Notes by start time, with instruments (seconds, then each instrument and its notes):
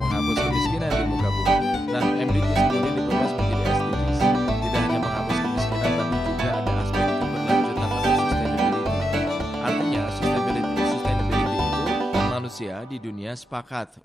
Already playing: fiddle C6
0.10 upright bass D2, steel-string acoustic guitar D3, fiddle D6
0.36 upright bass C2, steel-string acoustic guitar D3 A3 D4 F#4, mandolin A3 F#4 D5 F#5, five-string banjo A3 D4
0.51 steel-string acoustic guitar D4 F#4, fiddle B5
0.64 upright bass B1, steel-string acoustic guitar A2, fiddle A5
0.79 fiddle D5
0.90 upright bass A1, steel-string acoustic guitar D3 A3 D4 F#4, mandolin A3 F#4 D5 F#5, five-string banjo A3 D4, fiddle F#5
1.07 fiddle A5
1.19 upright bass G1, steel-string acoustic guitar G2, fiddle B5
1.45 steel-string acoustic guitar D3 G3 B3 G4, five-string banjo G3 B3 D4, mandolin B3 G4 D5 G5
1.60 steel-string acoustic guitar B3 G4, fiddle G5
1.73 upright bass D2, steel-string acoustic guitar D3, fiddle F#5
1.87 fiddle B4
2.00 steel-string acoustic guitar D3 G3 B3 G4, five-string banjo G3 B3 D4, mandolin B3 G4 D5 G5, fiddle B4
2.28 upright bass G1, steel-string acoustic guitar G2, five-string banjo G3, fiddle D5
2.42 five-string banjo D4, fiddle E5
2.55 steel-string acoustic guitar D3 G3 B3 G4, five-string banjo G3, mandolin B3 G4 D5 G5
2.70 steel-string acoustic guitar B3 G4, five-string banjo G4, fiddle D5
2.83 upright bass D2, steel-string acoustic guitar D3, five-string banjo B3, fiddle D5
2.97 five-string banjo D4, fiddle D5
3.10 steel-string acoustic guitar D3 G3 B3 G4, five-string banjo G3, mandolin B3 G4 D5 G5, fiddle E5
3.24 five-string banjo B3, steel-string acoustic guitar B3 G4
3.38 upright bass G1, steel-string acoustic guitar G2, five-string banjo G3, fiddle D5
3.53 five-string banjo B3, fiddle D5
3.64 steel-string acoustic guitar D3 G3 B3 G4, mandolin B3 G4 D5 G5, five-string banjo D4, fiddle B4
3.80 five-string banjo G4
3.93 upright bass C2, steel-string acoustic guitar D3, five-string banjo D4, fiddle D5
4.08 five-string banjo D3
4.20 upright bass B1, steel-string acoustic guitar D3 G3 B3 G4, five-string banjo G3, mandolin B3 G4 D5 G5, fiddle D5
4.34 steel-string acoustic guitar B3 G4, five-string banjo G4, fiddle D5
4.48 upright bass A1, steel-string acoustic guitar A2, five-string banjo A3, fiddle E5
4.62 fiddle A5
4.74 steel-string acoustic guitar E3 A3 B3 E4, mandolin B3 E4 B4 A5, five-string banjo G4
4.88 five-string banjo E4, fiddle G5
5.02 upright bass E1, steel-string acoustic guitar E2, five-string banjo G4, fiddle G5
5.16 five-string banjo A3
5.29 steel-string acoustic guitar E3 A3 B3 E4, mandolin B3 E4 B4 A5, five-string banjo G4, fiddle A5
5.43 five-string banjo B3, steel-string acoustic guitar B3 E4
5.56 upright bass A1, steel-string acoustic guitar A2, five-string banjo A3, fiddle E5
5.71 five-string banjo E4, fiddle E5
5.84 steel-string acoustic guitar E3 A3 B3 E4, five-string banjo A3, mandolin B3 E4 B4 A5, fiddle D5
5.99 five-string banjo G4
6.11 upright bass E1, steel-string acoustic guitar B2, five-string banjo B3, fiddle E5
6.26 five-string banjo E4
6.39 steel-string acoustic guitar A2, five-string banjo A3, mandolin B3 E4 B4 A5
6.53 five-string banjo B3
6.66 upright bass G1, steel-string acoustic guitar G2, five-string banjo G3
6.80 five-string banjo D4
6.93 steel-string acoustic guitar D3 G3 B3 G4, five-string banjo G3, mandolin B3 G4 D5 G5, fiddle D5
7.07 steel-string acoustic guitar B3 G4, five-string banjo G4, fiddle E5
7.21 upright bass D2, steel-string acoustic guitar D3, five-string banjo B3, fiddle G5
7.36 five-string banjo D4
7.47 steel-string acoustic guitar D3 G3 B3 G4, five-string banjo G3, mandolin B3 G4 D5 G5
7.62 five-string banjo B3, steel-string acoustic guitar B3 G4
7.76 upright bass G1, steel-string acoustic guitar G2, five-string banjo G3, fiddle A5
7.91 five-string banjo B3
8.03 steel-string acoustic guitar D3 G3 B3 G4, mandolin B3 G4 D5 G5, five-string banjo D4
8.18 five-string banjo G4, fiddle G5
8.31 upright bass D2, steel-string acoustic guitar D3, five-string banjo D4
8.45 five-string banjo D3, fiddle G5
8.57 steel-string acoustic guitar D3 G3 B3 G4, five-string banjo G3, mandolin B3 G4 D5 G5, fiddle B4
8.71 steel-string acoustic guitar B3 G4, five-string banjo G4, fiddle B4
8.85 upright bass F#1, steel-string acoustic guitar F#2, five-string banjo A3, fiddle D5
9.00 five-string banjo D4, fiddle E5
9.13 steel-string acoustic guitar D3 A3 D4 E4, mandolin A3 E4 D5 F#5, five-string banjo D4
9.27 five-string banjo D4, fiddle D5
9.39 upright bass D2, steel-string acoustic guitar A2, five-string banjo D4, fiddle D5
9.54 five-string banjo D3
9.67 steel-string acoustic guitar D3 A3 D4 E4, five-string banjo A3, mandolin A3 E4 D5 F#5, fiddle E5
9.80 five-string banjo D4, steel-string acoustic guitar D4 E4, fiddle F#5
9.94 upright bass G1, steel-string acoustic guitar G2, five-string banjo G3, fiddle G5
10.08 five-string banjo D4
10.21 steel-string acoustic guitar D3 G3 B3 G4, five-string banjo G3, mandolin B3 G4 D5 A5
10.35 steel-string acoustic guitar B3 G4, five-string banjo G4
10.48 upright bass D2, steel-string acoustic guitar D3, five-string banjo B3
10.64 five-string banjo D4
10.76 steel-string acoustic guitar D3 G3 B3 G4, five-string banjo G3, mandolin B3 G4 D5 A5, fiddle D5
10.90 five-string banjo B3, steel-string acoustic guitar B3 G4
11.03 upright bass G1, steel-string acoustic guitar G2, five-string banjo G3, fiddle G5
11.19 five-string banjo D4
11.30 steel-string acoustic guitar D3 G3 B3 G4, mandolin B3 G4 D5 A5, five-string banjo G4, fiddle G5
11.45 steel-string acoustic guitar B3 G4, five-string banjo D4, fiddle A5
11.58 upright bass D2, steel-string acoustic guitar D3, five-string banjo B3
11.73 five-string banjo G4
11.86 steel-string acoustic guitar D3 G3 B3 G4, mandolin B3 G4 D5 A5, five-string banjo D4
12.00 five-string banjo B3, steel-string acoustic guitar B3 G4
12.13 upright bass G1, steel-string acoustic guitar G2 A2 D3 G3 B3 G4, five-string banjo G3 B3, mandolin B3 G4 D5 A5, fiddle B5
12.18 five-string banjo D4 G4